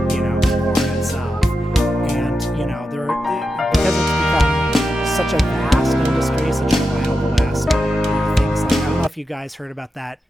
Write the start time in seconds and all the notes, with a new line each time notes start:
Already playing: F1 F3 G#3 C4 F4 G4 C5
0.10 closed hi-hat
0.42 C5, kick, snare, closed hi-hat
0.75 F3 G#3 C4, snare, closed hi-hat
1.09 A#4, closed hi-hat
1.24 G#4
1.42 G#1 F4, kick, closed hi-hat
1.73 A#1 A#2 F3 A#3 D4, kick, closed hi-hat
1.78 F4 D5
2.09 closed hi-hat
2.42 closed hi-hat
3.09 G#5 C6
3.25 G5 A#5
3.42 G5
3.59 D5 F5
3.71 D#2 D#3 G3 A#3 D4 D#4, kick, crash
3.75 A#3 D#4 G4 A#4
3.80 D#4
4.07 ride
4.40 kick, ride
4.72 A#1 G3 A#3 D#4 G4, snare, ride
5.07 ride
5.39 A#1 F3 F4, kick, ride
5.69 C2 C3 G3 A#3 C4 E4 A#4, kick, ride
5.74 E3 G3 A#3 E4 G4 C5
6.05 ride
6.38 ride
6.71 G1, snare, ride
7.04 ride
7.38 G1, kick, ride
7.67 G#2 C4 D#4 G#4, kick, ride
7.71 G#1 C5
8.04 ride
8.37 kick, ride
8.69 F1, snare, ride
9.03 G5, ride